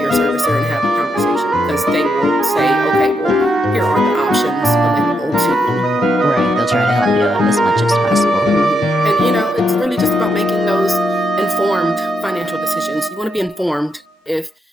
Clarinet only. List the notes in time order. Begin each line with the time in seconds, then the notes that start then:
1.16 F4
1.33 F#4
1.51 F4
1.70 A#4
1.86 A#4
2.03 G#4
2.22 F4
2.39 F4
2.45 F#4
2.49 F4
2.58 D#4
3.26 C#4
3.45 D#4
3.79 F#4
3.94 G#4
4.14 F4
4.31 D#4
4.47 B3
4.63 A#3
5.31 F4
5.50 F#4
5.84 B4
6.01 B4
6.18 B4
6.36 B4
6.54 B4
6.71 B4
6.89 D#5
7.06 D#5
7.24 D5
7.34 F#4
7.39 D#4
7.56 F4
7.93 A#4
8.10 A#4
9.98 A#3